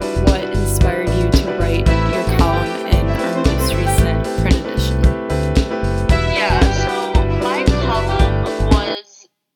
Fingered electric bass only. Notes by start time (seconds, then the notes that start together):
0.16 E1
0.54 G1
1.07 A1
1.60 G1
1.87 A1
2.27 A1
2.40 G1
2.92 G1
3.46 C2
3.72 G1
3.98 A1
4.38 A1
4.77 C2
5.30 D2
5.83 F#1
6.09 E1
6.50 E1
6.62 G1
7.15 G1
7.67 B1
7.94 F#1
8.20 G1
8.60 G1